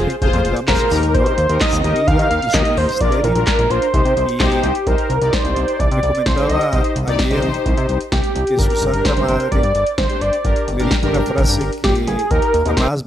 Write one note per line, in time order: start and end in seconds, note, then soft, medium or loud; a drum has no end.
0.00 0.15 F4 medium
0.00 0.15 G#4 medium
0.00 0.15 C5 medium
0.10 closed hi-hat medium
0.22 0.31 F1 loud
0.22 0.56 F4 medium
0.22 0.56 G#4 medium
0.22 0.56 C5 loud
0.22 kick loud
0.22 closed hi-hat medium
0.33 0.42 F2 loud
0.33 closed hi-hat medium
0.45 0.54 F1 medium
0.45 closed hi-hat medium
0.56 closed hi-hat medium
0.68 0.77 F1 loud
0.68 0.91 F4 medium
0.68 0.91 G#4 medium
0.68 1.11 A#4 medium
0.68 0.91 C5 medium
0.68 kick loud
0.68 snare loud
0.68 clap medium
0.68 closed hi-hat medium
0.79 closed hi-hat medium
0.91 1.19 D#2 loud
0.91 1.38 D#4 medium
0.91 1.38 G4 medium
0.91 1.38 A#4 medium
0.91 open hi-hat medium
1.03 closed hi-hat medium
1.14 1.62 C5 loud
1.14 kick loud
1.14 closed hi-hat medium
1.26 closed hi-hat medium
1.38 1.47 D#2 loud
1.38 closed hi-hat medium
1.49 1.59 D#2 loud
1.49 1.75 D#4 medium
1.49 1.75 G4 medium
1.49 1.75 A#4 medium
1.49 closed hi-hat medium
1.61 1.83 D#5 loud
1.61 kick loud
1.61 snare loud
1.61 clap loud
1.61 closed hi-hat medium
1.73 1.82 D#2 loud
1.73 closed hi-hat medium
1.84 1.93 D#2 loud
1.84 2.01 D#4 medium
1.84 2.01 G4 medium
1.84 2.01 A#4 medium
1.84 2.09 D#5 loud
1.84 closed hi-hat medium
1.96 closed hi-hat medium
2.07 2.17 D#2 loud
2.07 2.42 D#4 medium
2.07 2.42 G4 medium
2.07 2.42 A#4 medium
2.07 2.30 F5 loud
2.07 kick loud
2.07 closed hi-hat medium
2.19 2.28 D#3 loud
2.19 closed hi-hat medium
2.31 2.40 D#2 loud
2.31 2.56 F5 loud
2.31 closed hi-hat medium
2.42 closed hi-hat medium
2.54 2.63 D#2 loud
2.54 2.88 D#4 medium
2.54 2.88 G4 medium
2.54 2.88 A#4 medium
2.54 2.79 D#5 loud
2.54 kick loud
2.54 snare loud
2.54 clap medium
2.54 closed hi-hat medium
2.65 closed hi-hat medium
2.77 2.86 D#2 loud
2.77 3.02 C5 loud
2.77 open hi-hat medium
2.89 closed hi-hat medium
3.01 3.10 A#1 loud
3.01 3.26 D4 medium
3.01 3.26 F4 medium
3.01 3.26 A#4 medium
3.01 3.26 D5 loud
3.01 kick loud
3.01 closed hi-hat medium
3.12 closed hi-hat medium
3.24 3.33 A#1 loud
3.24 3.47 A#4 medium
3.24 closed hi-hat medium
3.35 3.45 A#1 loud
3.35 3.61 D4 medium
3.35 3.61 F4 medium
3.35 3.61 A#4 medium
3.35 closed hi-hat medium
3.47 3.73 A#4 medium
3.47 kick loud
3.47 snare loud
3.47 clap loud
3.47 closed hi-hat loud
3.59 3.68 A#1 loud
3.59 closed hi-hat medium
3.70 3.79 A#1 medium
3.70 3.87 D4 medium
3.70 3.87 F4 medium
3.70 3.87 A#4 medium
3.70 4.40 C5 medium
3.70 closed hi-hat medium
3.82 closed hi-hat medium
3.93 4.03 C2 loud
3.93 4.28 D#4 medium
3.93 4.28 G4 medium
3.93 4.28 C5 medium
3.93 kick loud
3.93 closed hi-hat medium
4.05 4.14 C3 loud
4.05 closed hi-hat medium
4.17 4.26 C2 medium
4.17 closed hi-hat medium
4.29 closed hi-hat medium
4.40 4.49 C2 loud
4.40 4.74 D#4 medium
4.40 4.74 G4 medium
4.40 4.89 G4 medium
4.40 4.74 C5 loud
4.40 kick loud
4.40 snare loud
4.40 clap medium
4.40 closed hi-hat medium
4.52 closed hi-hat medium
4.63 4.72 C2 loud
4.63 closed hi-hat medium
4.75 closed hi-hat medium
4.87 4.96 C2 loud
4.87 5.12 D#4 medium
4.87 5.12 G4 medium
4.87 5.35 A#4 loud
4.87 5.12 C5 medium
4.87 kick loud
4.87 closed hi-hat medium
4.98 closed hi-hat soft
5.10 5.19 C2 medium
5.10 closed hi-hat medium
5.21 5.31 C2 loud
5.21 5.90 D#4 medium
5.21 5.90 G4 medium
5.21 5.90 D5 medium
5.21 closed hi-hat medium
5.33 5.81 C5 medium
5.33 kick loud
5.33 snare loud
5.33 closed hi-hat medium
5.45 5.54 C2 medium
5.45 closed hi-hat medium
5.56 5.66 C2 medium
5.56 closed hi-hat medium
5.68 closed hi-hat medium
5.80 5.89 C2 loud
5.80 6.28 D5 loud
5.80 kick loud
5.80 closed hi-hat medium
5.91 6.01 C3 loud
5.91 closed hi-hat medium
6.03 6.12 C2 loud
6.03 closed hi-hat medium
6.15 closed hi-hat medium
6.26 6.35 C2 loud
6.26 6.49 C5 loud
6.26 kick loud
6.26 snare loud
6.26 closed hi-hat medium
6.38 6.63 D#4 medium
6.38 6.63 G4 medium
6.38 6.63 C5 medium
6.38 closed hi-hat medium
6.49 6.58 C2 medium
6.49 6.93 D#5 loud
6.49 closed hi-hat medium
6.61 closed hi-hat medium
6.73 6.82 C2 loud
6.73 6.98 D#4 medium
6.73 6.98 G4 medium
6.73 6.98 C5 medium
6.73 kick loud
6.73 closed hi-hat medium
6.84 closed hi-hat medium
6.96 7.05 C2 medium
6.96 closed hi-hat medium
7.08 7.17 C2 loud
7.08 7.25 D#4 medium
7.08 7.25 G4 medium
7.08 7.25 D5 loud
7.08 closed hi-hat medium
7.19 kick loud
7.19 snare loud
7.19 closed hi-hat medium
7.31 7.40 C2 medium
7.31 7.99 D#4 medium
7.31 7.99 G4 medium
7.31 7.99 C5 loud
7.31 closed hi-hat medium
7.42 7.52 C2 medium
7.42 closed hi-hat medium
7.54 closed hi-hat medium
7.66 7.75 C2 loud
7.66 kick loud
7.66 closed hi-hat medium
7.77 7.87 C3 loud
7.77 closed hi-hat medium
7.89 7.98 C2 medium
7.89 closed hi-hat medium
8.01 closed hi-hat medium
8.12 8.21 C2 loud
8.12 8.60 G4 medium
8.12 kick loud
8.12 snare loud
8.12 closed hi-hat medium
8.24 closed hi-hat medium
8.35 8.45 C2 medium
8.35 closed hi-hat medium
8.47 closed hi-hat medium
8.59 8.68 G1 loud
8.59 8.84 D4 medium
8.59 8.84 G4 medium
8.59 9.07 A#4 loud
8.59 8.84 A#4 medium
8.59 kick loud
8.59 closed hi-hat medium
8.70 closed hi-hat medium
8.82 8.91 G1 loud
8.82 closed hi-hat medium
8.94 9.03 G1 medium
8.94 9.62 D4 medium
8.94 9.62 G4 medium
8.94 9.62 A#4 medium
8.94 closed hi-hat medium
9.05 9.51 C5 loud
9.05 kick loud
9.05 snare loud
9.05 closed hi-hat medium
9.17 9.26 G1 medium
9.17 closed hi-hat medium
9.28 9.38 G1 loud
9.28 closed hi-hat medium
9.40 closed hi-hat medium
9.52 9.61 G1 loud
9.52 9.95 D5 loud
9.52 kick loud
9.52 closed hi-hat medium
9.63 9.73 G2 loud
9.63 closed hi-hat medium
9.75 9.84 G1 loud
9.75 closed hi-hat medium
9.87 closed hi-hat medium
9.98 10.07 G1 loud
9.98 10.23 C5 loud
9.98 kick loud
9.98 snare loud
9.98 closed hi-hat medium
10.10 10.35 D4 medium
10.10 10.35 G4 medium
10.10 10.35 C5 medium
10.10 closed hi-hat medium
10.21 10.31 G1 medium
10.21 10.68 D5 loud
10.21 closed hi-hat medium
10.33 closed hi-hat medium
10.45 10.54 G1 loud
10.45 10.70 D4 medium
10.45 10.70 G4 medium
10.45 10.70 A#4 medium
10.45 kick loud
10.45 closed hi-hat medium
10.56 closed hi-hat medium
10.68 10.77 G1 medium
10.68 closed hi-hat medium
10.80 10.89 G1 loud
10.80 10.97 D4 medium
10.80 10.97 G4 medium
10.80 10.97 A#4 loud
10.80 closed hi-hat medium
10.91 kick loud
10.91 snare loud
10.91 closed hi-hat medium
11.03 11.12 G1 loud
11.03 11.71 D4 medium
11.03 11.71 G4 medium
11.03 11.71 A#4 loud
11.03 closed hi-hat medium
11.14 11.24 G1 medium
11.14 closed hi-hat medium
11.26 closed hi-hat medium
11.38 11.47 G1 loud
11.38 kick loud
11.38 closed hi-hat medium
11.49 11.58 G2 loud
11.49 closed hi-hat medium
11.61 11.70 G1 loud
11.61 closed hi-hat medium
11.73 closed hi-hat medium
11.84 11.93 G1 loud
11.84 11.95 G4 medium
11.84 kick loud
11.84 snare loud
11.84 closed hi-hat medium
11.95 closed hi-hat medium
12.07 12.17 G1 medium
12.07 12.32 G#4 medium
12.07 closed hi-hat medium
12.19 closed hi-hat medium
12.31 12.40 D#2 loud
12.31 12.56 D#4 medium
12.31 12.56 G4 medium
12.31 12.56 A#4 medium
12.31 12.77 A#4 loud
12.31 kick loud
12.31 closed hi-hat medium
12.42 closed hi-hat medium
12.54 12.63 D#2 loud
12.54 closed hi-hat medium
12.66 12.75 D#2 loud
12.66 12.88 D#4 medium
12.66 12.88 G4 medium
12.66 12.88 A#4 medium
12.66 closed hi-hat medium
12.77 12.88 C5 medium
12.77 kick loud
12.77 snare loud
12.77 closed hi-hat medium